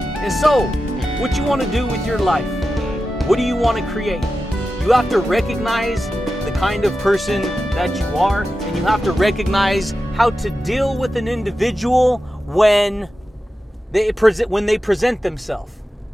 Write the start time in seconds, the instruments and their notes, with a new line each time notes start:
Already playing: analog synth pad D3 A3 F#4, fm electric piano F#3 A3 C#4 D4 A4, soprano saxophone F#5
0.01 ride, shaker
0.15 fm electric piano F#3 A3 C#4 D4 A4, soprano saxophone A5, muted clean electric guitar stroke, ride
0.30 fingered electric bass E2, clean electric guitar B3, ride, shaker
0.44 snare, ride, shaker
0.59 fingered electric bass D2, fm electric piano F#3 A3 C#4 D4 A4, clean electric guitar A3, ride, shaker
0.73 fingered electric bass D3, muted clean electric guitar stroke, kick, ride, shaker
0.88 clean electric guitar B3, ride, shaker
1.02 fingered electric bass A2, fm electric piano F#3 A3 C#4 D4 A4, clean electric guitar C#4, soprano saxophone F#5, kick, ride, shaker
1.17 muted clean electric guitar stroke, ride, shaker
1.31 fingered electric bass C#2, fm electric piano F#3 A3 C#4 D4 A4, kick, ride
1.46 clean electric guitar E4, soprano saxophone E5, ride, shaker
1.60 soprano saxophone F#5, snare, ride, shaker
1.75 kick, ride, shaker
1.89 fingered electric bass C#2, fm electric piano F#3 A3 C#4 D4 A4, clean electric guitar D4, open hi-hat, ride
2.04 soprano saxophone E5, ride, shaker
2.18 fingered electric bass D2, fm electric piano F#3 A3 C#4 D4 F#4, soprano saxophone D5, kick, snare, crash
2.62 fingered electric bass D2, fm electric piano F#3 A3 C#4 D4, kick, snare
2.76 fingered electric bass D2, fm electric piano F#3 A3 C#4 D4 A4, soprano saxophone C#5, kick, snare
3.06 soprano saxophone E5
3.20 fingered electric bass D2, fm electric piano F#3 A3 C#4 D4 A4, kick, snare
3.64 fingered electric bass D2, fm electric piano F#3 A3 C#4 D4, kick, snare
3.71 fm electric piano A4
3.80 soprano saxophone D5
4.22 fingered electric bass D2, fm electric piano F#3 A3 C#4 D4 A4, kick, snare, crash
4.51 fingered electric bass G1, fm electric piano G3 B3 D4 F#4 B4, clean electric guitar G3, analog synth pad G3 F#4 B4, soprano saxophone B4, kick, crash, shaker
4.66 closed hi-hat, shaker
4.81 soprano saxophone D5, muted clean electric guitar stroke, kick, closed hi-hat, shaker
4.95 fingered electric bass E1, fm electric piano G3 B3 D4 F#4 B4, clean electric guitar B3, snare, closed hi-hat, shaker
5.10 soprano saxophone C#5, snare, shaker
5.24 clean electric guitar A3, closed hi-hat, shaker
5.38 fingered electric bass F#1, fm electric piano G3 B3 D4 F#4 B4, muted clean electric guitar stroke, kick, closed hi-hat
5.53 clean electric guitar B3, closed hi-hat, shaker
5.67 fm electric piano G3 B3 D4 F#4 B4, clean electric guitar D4, soprano saxophone E5, closed hi-hat, shaker
5.82 muted clean electric guitar stroke, closed hi-hat, shaker
5.97 fingered electric bass B1, soprano saxophone D5, kick, closed hi-hat, shaker
6.11 fm electric piano G3 B3 D4 F#4 B4, clean electric guitar E4, closed hi-hat, shaker
6.26 soprano saxophone D5, snare, shaker
6.40 fingered electric bass G1, fm electric piano G3 B3 D4 F#4 B4, closed hi-hat, shaker
6.55 fingered electric bass C2, analog synth pad D3 E4, fm electric piano G3 C4 D4 E4 B4, clean electric guitar D4, soprano saxophone E5, kick, open hi-hat
6.69 fingered electric bass B1, closed hi-hat, shaker
6.84 fingered electric bass C2, clean electric guitar C4, soprano saxophone D5, closed hi-hat, shaker
6.99 closed hi-hat, shaker
7.14 muted clean electric guitar stroke, closed hi-hat, shaker
7.27 fingered electric bass C2, fm electric piano G3 C4 D4 E4 G4, clean electric guitar B3, closed hi-hat, shaker
7.43 snare, shaker
7.57 fingered electric bass D2, clean electric guitar B3, closed hi-hat, shaker
7.71 fm electric piano G3 C4 D4 E4 B4 E5, muted clean electric guitar stroke, kick, closed hi-hat
7.86 fingered electric bass F#2, clean electric guitar C4, fm electric piano D5, closed hi-hat, shaker
8.00 fingered electric bass E2, fm electric piano G3 C4 D4 E4 B4 F#5, kick, closed hi-hat, shaker
8.15 clean electric guitar D4, snare, closed hi-hat, shaker
8.30 fingered electric bass D2, fm electric piano G5, muted clean electric guitar stroke, kick, closed hi-hat, shaker
8.44 fm electric piano G3 C4 D4 E4 B4, clean electric guitar D4, closed hi-hat, shaker
8.59 fm electric piano A5, muted clean electric guitar stroke, snare, shaker
8.73 fingered electric bass C2, fm electric piano G3 C4 D4 E4 B4 B5, snare, shaker
8.88 fingered electric bass C2, clean electric guitar C4, snare
9.03 fingered electric bass C#2, clean electric guitar B3, snare, shaker
9.15 fingered electric bass D2, analog synth pad D3 F#4 C#5, fm electric piano A3 C#4 D4 F#4, clean electric guitar A3, kick, snare, shaker
9.20 fm electric piano C#5
9.44 fingered electric bass D2, fm electric piano A3 C#4 D4 F#4, clean electric guitar A3, kick, crash, shaker
9.49 fm electric piano C#5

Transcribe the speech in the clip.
And so, what you want to do with your life? What do you want to create? You have to recognize the kind of person that you are, and you have to recognize how to deal with an individual when they present when they present themselves.